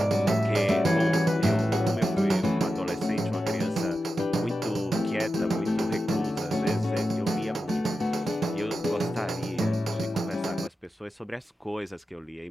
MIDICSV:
0, 0, Header, 1, 5, 480
1, 0, Start_track
1, 0, Key_signature, 2, "major"
1, 0, Tempo, 581959
1, 224, Time_signature, 4, 2, 24, 8
1, 8802, End_track
2, 0, Start_track
2, 0, Title_t, "Clarinet"
2, 0, Program_c, 0, 71
2, 0, Note_on_c, 0, 74, 88
2, 227, Note_on_c, 0, 76, 99
2, 239, Note_off_c, 0, 74, 0
2, 468, Note_on_c, 0, 74, 86
2, 480, Note_off_c, 0, 76, 0
2, 705, Note_off_c, 0, 74, 0
2, 712, Note_on_c, 0, 73, 89
2, 1042, Note_off_c, 0, 73, 0
2, 1053, Note_on_c, 0, 71, 68
2, 1623, Note_off_c, 0, 71, 0
2, 8802, End_track
3, 0, Start_track
3, 0, Title_t, "Nylon-string guitar"
3, 0, Program_c, 1, 24
3, 0, Note_on_c, 1, 47, 56
3, 97, Note_on_c, 1, 55, 62
3, 102, Note_on_c, 1, 61, 63
3, 102, Note_on_c, 1, 66, 71
3, 201, Note_off_c, 1, 47, 0
3, 233, Note_on_c, 1, 45, 55
3, 542, Note_off_c, 1, 55, 0
3, 543, Note_off_c, 1, 61, 0
3, 544, Note_off_c, 1, 66, 0
3, 576, Note_on_c, 1, 55, 65
3, 578, Note_on_c, 1, 61, 67
3, 584, Note_on_c, 1, 66, 70
3, 683, Note_off_c, 1, 45, 0
3, 705, Note_on_c, 1, 52, 57
3, 900, Note_off_c, 1, 55, 0
3, 902, Note_off_c, 1, 61, 0
3, 903, Note_off_c, 1, 66, 0
3, 933, Note_on_c, 1, 55, 49
3, 939, Note_on_c, 1, 61, 56
3, 939, Note_on_c, 1, 66, 60
3, 1159, Note_off_c, 1, 52, 0
3, 1178, Note_on_c, 1, 45, 56
3, 1379, Note_off_c, 1, 55, 0
3, 1380, Note_off_c, 1, 61, 0
3, 1382, Note_off_c, 1, 66, 0
3, 1418, Note_on_c, 1, 55, 58
3, 1423, Note_on_c, 1, 61, 52
3, 1425, Note_on_c, 1, 66, 63
3, 1561, Note_off_c, 1, 55, 0
3, 1562, Note_off_c, 1, 61, 0
3, 1564, Note_off_c, 1, 66, 0
3, 1635, Note_off_c, 1, 45, 0
3, 1664, Note_on_c, 1, 52, 52
3, 1664, Note_on_c, 1, 55, 58
3, 1668, Note_on_c, 1, 61, 53
3, 1671, Note_on_c, 1, 66, 59
3, 1887, Note_off_c, 1, 55, 0
3, 1889, Note_off_c, 1, 61, 0
3, 1891, Note_off_c, 1, 66, 0
3, 2002, Note_on_c, 1, 57, 62
3, 2007, Note_on_c, 1, 61, 66
3, 2011, Note_on_c, 1, 66, 65
3, 2118, Note_off_c, 1, 52, 0
3, 2142, Note_on_c, 1, 50, 58
3, 2454, Note_off_c, 1, 57, 0
3, 2454, Note_off_c, 1, 61, 0
3, 2457, Note_off_c, 1, 66, 0
3, 2490, Note_on_c, 1, 57, 48
3, 2493, Note_on_c, 1, 61, 52
3, 2495, Note_on_c, 1, 66, 54
3, 2597, Note_off_c, 1, 50, 0
3, 2623, Note_on_c, 1, 45, 54
3, 2697, Note_off_c, 1, 57, 0
3, 2698, Note_off_c, 1, 61, 0
3, 2700, Note_off_c, 1, 66, 0
3, 2745, Note_on_c, 1, 57, 58
3, 2751, Note_on_c, 1, 61, 56
3, 2755, Note_on_c, 1, 66, 54
3, 2944, Note_off_c, 1, 57, 0
3, 2948, Note_off_c, 1, 61, 0
3, 2948, Note_off_c, 1, 66, 0
3, 2969, Note_on_c, 1, 62, 58
3, 2973, Note_on_c, 1, 67, 56
3, 2979, Note_on_c, 1, 71, 59
3, 3078, Note_off_c, 1, 45, 0
3, 3104, Note_on_c, 1, 52, 65
3, 3417, Note_off_c, 1, 62, 0
3, 3420, Note_off_c, 1, 67, 0
3, 3421, Note_off_c, 1, 71, 0
3, 3452, Note_on_c, 1, 62, 61
3, 3457, Note_on_c, 1, 67, 63
3, 3459, Note_on_c, 1, 71, 71
3, 3559, Note_off_c, 1, 52, 0
3, 3582, Note_on_c, 1, 47, 54
3, 3659, Note_off_c, 1, 62, 0
3, 3660, Note_off_c, 1, 67, 0
3, 3662, Note_off_c, 1, 71, 0
3, 3710, Note_on_c, 1, 62, 52
3, 3713, Note_on_c, 1, 67, 51
3, 3716, Note_on_c, 1, 71, 47
3, 4028, Note_off_c, 1, 62, 0
3, 4028, Note_off_c, 1, 67, 0
3, 4031, Note_off_c, 1, 71, 0
3, 4038, Note_off_c, 1, 47, 0
3, 4065, Note_on_c, 1, 52, 66
3, 4066, Note_on_c, 1, 57, 49
3, 4071, Note_on_c, 1, 60, 46
3, 4071, Note_on_c, 1, 67, 56
3, 4289, Note_off_c, 1, 57, 0
3, 4291, Note_off_c, 1, 60, 0
3, 4292, Note_off_c, 1, 67, 0
3, 4412, Note_on_c, 1, 57, 55
3, 4415, Note_on_c, 1, 60, 53
3, 4418, Note_on_c, 1, 67, 60
3, 4520, Note_off_c, 1, 52, 0
3, 4543, Note_on_c, 1, 52, 61
3, 4619, Note_off_c, 1, 57, 0
3, 4621, Note_off_c, 1, 60, 0
3, 4622, Note_off_c, 1, 67, 0
3, 4669, Note_on_c, 1, 57, 64
3, 4673, Note_on_c, 1, 67, 63
3, 4674, Note_on_c, 1, 60, 50
3, 4989, Note_off_c, 1, 57, 0
3, 4989, Note_off_c, 1, 60, 0
3, 4990, Note_off_c, 1, 67, 0
3, 4999, Note_off_c, 1, 52, 0
3, 5028, Note_on_c, 1, 50, 69
3, 5028, Note_on_c, 1, 57, 51
3, 5032, Note_on_c, 1, 61, 48
3, 5036, Note_on_c, 1, 66, 56
3, 5250, Note_off_c, 1, 57, 0
3, 5253, Note_off_c, 1, 61, 0
3, 5254, Note_off_c, 1, 66, 0
3, 5376, Note_on_c, 1, 57, 60
3, 5382, Note_on_c, 1, 61, 62
3, 5384, Note_on_c, 1, 66, 68
3, 5483, Note_off_c, 1, 50, 0
3, 5513, Note_on_c, 1, 45, 59
3, 5582, Note_off_c, 1, 57, 0
3, 5584, Note_off_c, 1, 61, 0
3, 5586, Note_off_c, 1, 66, 0
3, 5635, Note_on_c, 1, 57, 51
3, 5642, Note_on_c, 1, 61, 54
3, 5643, Note_on_c, 1, 66, 58
3, 5952, Note_off_c, 1, 57, 0
3, 5954, Note_off_c, 1, 61, 0
3, 5956, Note_off_c, 1, 66, 0
3, 5965, Note_off_c, 1, 45, 0
3, 5988, Note_on_c, 1, 50, 58
3, 5988, Note_on_c, 1, 57, 51
3, 5993, Note_on_c, 1, 59, 47
3, 5995, Note_on_c, 1, 66, 61
3, 6212, Note_off_c, 1, 57, 0
3, 6213, Note_off_c, 1, 59, 0
3, 6215, Note_off_c, 1, 66, 0
3, 6331, Note_on_c, 1, 57, 58
3, 6335, Note_on_c, 1, 59, 55
3, 6337, Note_on_c, 1, 66, 60
3, 6444, Note_off_c, 1, 50, 0
3, 6469, Note_on_c, 1, 50, 65
3, 6541, Note_off_c, 1, 57, 0
3, 6541, Note_off_c, 1, 59, 0
3, 6543, Note_off_c, 1, 66, 0
3, 6596, Note_on_c, 1, 57, 61
3, 6601, Note_on_c, 1, 59, 57
3, 6602, Note_on_c, 1, 66, 68
3, 6793, Note_off_c, 1, 57, 0
3, 6794, Note_off_c, 1, 59, 0
3, 6796, Note_off_c, 1, 66, 0
3, 6816, Note_on_c, 1, 59, 55
3, 6820, Note_on_c, 1, 62, 58
3, 6823, Note_on_c, 1, 68, 64
3, 6924, Note_off_c, 1, 50, 0
3, 6947, Note_on_c, 1, 52, 66
3, 7263, Note_off_c, 1, 59, 0
3, 7265, Note_off_c, 1, 62, 0
3, 7266, Note_off_c, 1, 68, 0
3, 7291, Note_on_c, 1, 59, 63
3, 7296, Note_on_c, 1, 62, 60
3, 7299, Note_on_c, 1, 68, 65
3, 7403, Note_off_c, 1, 52, 0
3, 7437, Note_on_c, 1, 47, 58
3, 7500, Note_off_c, 1, 59, 0
3, 7503, Note_off_c, 1, 62, 0
3, 7503, Note_off_c, 1, 68, 0
3, 7559, Note_on_c, 1, 59, 52
3, 7562, Note_on_c, 1, 62, 51
3, 7566, Note_on_c, 1, 68, 58
3, 7874, Note_off_c, 1, 59, 0
3, 7876, Note_off_c, 1, 62, 0
3, 7878, Note_off_c, 1, 68, 0
3, 7888, Note_off_c, 1, 47, 0
3, 7913, Note_on_c, 1, 45, 64
3, 7917, Note_on_c, 1, 55, 51
3, 7921, Note_on_c, 1, 64, 55
3, 7923, Note_on_c, 1, 61, 53
3, 8113, Note_off_c, 1, 55, 0
3, 8114, Note_off_c, 1, 61, 0
3, 8116, Note_off_c, 1, 64, 0
3, 8149, Note_on_c, 1, 55, 48
3, 8153, Note_on_c, 1, 61, 48
3, 8154, Note_on_c, 1, 64, 53
3, 8368, Note_off_c, 1, 45, 0
3, 8392, Note_on_c, 1, 52, 57
3, 8470, Note_off_c, 1, 55, 0
3, 8471, Note_off_c, 1, 61, 0
3, 8472, Note_off_c, 1, 64, 0
3, 8517, Note_on_c, 1, 55, 54
3, 8523, Note_on_c, 1, 61, 55
3, 8527, Note_on_c, 1, 64, 57
3, 8802, Note_off_c, 1, 52, 0
3, 8802, Note_off_c, 1, 55, 0
3, 8802, Note_off_c, 1, 61, 0
3, 8802, Note_off_c, 1, 64, 0
3, 8802, End_track
4, 0, Start_track
4, 0, Title_t, "Nylon-string guitar"
4, 0, Program_c, 2, 24
4, 0, Note_on_c, 2, 44, 84
4, 224, Note_off_c, 2, 44, 0
4, 224, Note_on_c, 2, 45, 91
4, 529, Note_off_c, 2, 45, 0
4, 568, Note_on_c, 2, 57, 93
4, 676, Note_off_c, 2, 57, 0
4, 700, Note_on_c, 2, 52, 81
4, 1108, Note_off_c, 2, 52, 0
4, 1182, Note_on_c, 2, 45, 95
4, 1589, Note_off_c, 2, 45, 0
4, 1661, Note_on_c, 2, 57, 76
4, 1769, Note_off_c, 2, 57, 0
4, 1787, Note_on_c, 2, 55, 85
4, 1892, Note_off_c, 2, 55, 0
4, 1895, Note_on_c, 2, 54, 79
4, 2004, Note_off_c, 2, 54, 0
4, 2007, Note_on_c, 2, 52, 83
4, 2121, Note_off_c, 2, 52, 0
4, 8802, End_track
5, 0, Start_track
5, 0, Title_t, "Pandeiro"
5, 89, Note_on_c, 9, 54, 55
5, 172, Note_off_c, 9, 54, 0
5, 225, Note_on_c, 9, 54, 87
5, 307, Note_off_c, 9, 54, 0
5, 350, Note_on_c, 9, 54, 31
5, 432, Note_off_c, 9, 54, 0
5, 455, Note_on_c, 9, 54, 68
5, 538, Note_off_c, 9, 54, 0
5, 565, Note_on_c, 9, 54, 52
5, 647, Note_off_c, 9, 54, 0
5, 701, Note_on_c, 9, 54, 74
5, 783, Note_off_c, 9, 54, 0
5, 827, Note_on_c, 9, 54, 35
5, 909, Note_off_c, 9, 54, 0
5, 935, Note_on_c, 9, 54, 68
5, 1017, Note_off_c, 9, 54, 0
5, 1048, Note_on_c, 9, 54, 61
5, 1130, Note_off_c, 9, 54, 0
5, 1178, Note_on_c, 9, 54, 79
5, 1260, Note_off_c, 9, 54, 0
5, 1309, Note_on_c, 9, 54, 33
5, 1391, Note_off_c, 9, 54, 0
5, 1420, Note_on_c, 9, 54, 70
5, 1502, Note_off_c, 9, 54, 0
5, 1539, Note_on_c, 9, 54, 59
5, 1621, Note_off_c, 9, 54, 0
5, 1666, Note_on_c, 9, 54, 75
5, 1748, Note_off_c, 9, 54, 0
5, 1796, Note_on_c, 9, 54, 36
5, 1878, Note_off_c, 9, 54, 0
5, 1899, Note_on_c, 9, 54, 71
5, 1982, Note_off_c, 9, 54, 0
5, 2017, Note_on_c, 9, 54, 51
5, 2099, Note_off_c, 9, 54, 0
5, 2150, Note_on_c, 9, 54, 76
5, 2233, Note_off_c, 9, 54, 0
5, 2271, Note_on_c, 9, 54, 28
5, 2353, Note_off_c, 9, 54, 0
5, 2374, Note_on_c, 9, 54, 62
5, 2456, Note_off_c, 9, 54, 0
5, 2485, Note_on_c, 9, 54, 47
5, 2568, Note_off_c, 9, 54, 0
5, 2620, Note_on_c, 9, 54, 63
5, 2703, Note_off_c, 9, 54, 0
5, 2747, Note_on_c, 9, 54, 30
5, 2829, Note_off_c, 9, 54, 0
5, 2858, Note_on_c, 9, 54, 62
5, 2941, Note_off_c, 9, 54, 0
5, 2972, Note_on_c, 9, 54, 51
5, 3054, Note_off_c, 9, 54, 0
5, 3103, Note_on_c, 9, 54, 71
5, 3185, Note_off_c, 9, 54, 0
5, 3227, Note_on_c, 9, 54, 27
5, 3309, Note_off_c, 9, 54, 0
5, 3339, Note_on_c, 9, 54, 57
5, 3421, Note_off_c, 9, 54, 0
5, 3442, Note_on_c, 9, 54, 51
5, 3525, Note_off_c, 9, 54, 0
5, 3574, Note_on_c, 9, 54, 73
5, 3656, Note_off_c, 9, 54, 0
5, 3702, Note_on_c, 9, 54, 29
5, 3785, Note_off_c, 9, 54, 0
5, 3810, Note_on_c, 9, 54, 63
5, 3893, Note_off_c, 9, 54, 0
5, 3919, Note_on_c, 9, 54, 45
5, 4002, Note_off_c, 9, 54, 0
5, 4056, Note_on_c, 9, 54, 75
5, 4138, Note_off_c, 9, 54, 0
5, 4182, Note_on_c, 9, 54, 27
5, 4264, Note_off_c, 9, 54, 0
5, 4290, Note_on_c, 9, 54, 63
5, 4372, Note_off_c, 9, 54, 0
5, 4404, Note_on_c, 9, 54, 49
5, 4487, Note_off_c, 9, 54, 0
5, 4540, Note_on_c, 9, 54, 67
5, 4622, Note_off_c, 9, 54, 0
5, 4662, Note_on_c, 9, 54, 29
5, 4745, Note_off_c, 9, 54, 0
5, 4773, Note_on_c, 9, 54, 58
5, 4856, Note_off_c, 9, 54, 0
5, 4885, Note_on_c, 9, 54, 52
5, 4967, Note_off_c, 9, 54, 0
5, 5018, Note_on_c, 9, 54, 70
5, 5100, Note_off_c, 9, 54, 0
5, 5149, Note_on_c, 9, 54, 28
5, 5231, Note_off_c, 9, 54, 0
5, 5256, Note_on_c, 9, 54, 60
5, 5339, Note_off_c, 9, 54, 0
5, 5370, Note_on_c, 9, 54, 51
5, 5452, Note_off_c, 9, 54, 0
5, 5501, Note_on_c, 9, 54, 70
5, 5583, Note_off_c, 9, 54, 0
5, 5630, Note_on_c, 9, 54, 31
5, 5713, Note_off_c, 9, 54, 0
5, 5745, Note_on_c, 9, 54, 60
5, 5828, Note_off_c, 9, 54, 0
5, 5856, Note_on_c, 9, 54, 43
5, 5939, Note_off_c, 9, 54, 0
5, 5993, Note_on_c, 9, 54, 78
5, 6075, Note_off_c, 9, 54, 0
5, 6121, Note_on_c, 9, 54, 30
5, 6204, Note_off_c, 9, 54, 0
5, 6227, Note_on_c, 9, 54, 61
5, 6310, Note_off_c, 9, 54, 0
5, 6343, Note_on_c, 9, 54, 46
5, 6425, Note_off_c, 9, 54, 0
5, 6476, Note_on_c, 9, 54, 69
5, 6558, Note_off_c, 9, 54, 0
5, 6601, Note_on_c, 9, 54, 31
5, 6683, Note_off_c, 9, 54, 0
5, 6708, Note_on_c, 9, 54, 62
5, 6791, Note_off_c, 9, 54, 0
5, 6817, Note_on_c, 9, 54, 52
5, 6900, Note_off_c, 9, 54, 0
5, 6945, Note_on_c, 9, 54, 70
5, 7028, Note_off_c, 9, 54, 0
5, 7074, Note_on_c, 9, 54, 29
5, 7156, Note_off_c, 9, 54, 0
5, 7185, Note_on_c, 9, 54, 59
5, 7267, Note_off_c, 9, 54, 0
5, 7293, Note_on_c, 9, 54, 53
5, 7375, Note_off_c, 9, 54, 0
5, 7424, Note_on_c, 9, 54, 74
5, 7507, Note_off_c, 9, 54, 0
5, 7555, Note_on_c, 9, 54, 33
5, 7637, Note_off_c, 9, 54, 0
5, 7660, Note_on_c, 9, 54, 64
5, 7743, Note_off_c, 9, 54, 0
5, 7775, Note_on_c, 9, 54, 45
5, 7858, Note_off_c, 9, 54, 0
5, 7905, Note_on_c, 9, 54, 76
5, 7988, Note_off_c, 9, 54, 0
5, 8028, Note_on_c, 9, 54, 27
5, 8110, Note_off_c, 9, 54, 0
5, 8135, Note_on_c, 9, 54, 68
5, 8218, Note_off_c, 9, 54, 0
5, 8244, Note_on_c, 9, 54, 48
5, 8327, Note_off_c, 9, 54, 0
5, 8381, Note_on_c, 9, 54, 69
5, 8464, Note_off_c, 9, 54, 0
5, 8502, Note_on_c, 9, 54, 32
5, 8584, Note_off_c, 9, 54, 0
5, 8609, Note_on_c, 9, 54, 64
5, 8692, Note_off_c, 9, 54, 0
5, 8726, Note_on_c, 9, 54, 52
5, 8802, Note_off_c, 9, 54, 0
5, 8802, End_track
0, 0, End_of_file